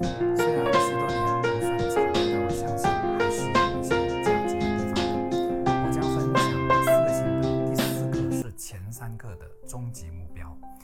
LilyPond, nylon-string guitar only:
\new Staff \with { instrumentName = "Nylon-string guitar" } { \time 4/4 \key f \minor \tempo 4 = 85 bes,16 f'16 bes'16 des'16 f'16 des'16 f'16 des'16 bes,16 f'16 bes'16 des'16 f'16 des'16 f'16 des'16 | aes16 f'8 c'16 f'16 c'16 f'16 c'16 aes16 f'8 c'16 f'16 c'16 f'16 c'16 | c16 e'16 g'16 c'16 e'16 c'16 e'8 c16 e'16 g'16 c'16 e'16 c'16 e'16 c'16 | }